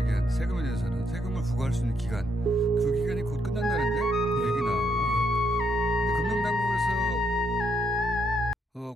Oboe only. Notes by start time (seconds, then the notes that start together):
3.63 G#5
3.78 A#5
3.91 A#5
4.01 C#6
4.12 D#6
4.26 D#6
4.62 C#6
5.60 A#5
6.24 A#5
7.61 G#5
8.02 A5
8.14 G#5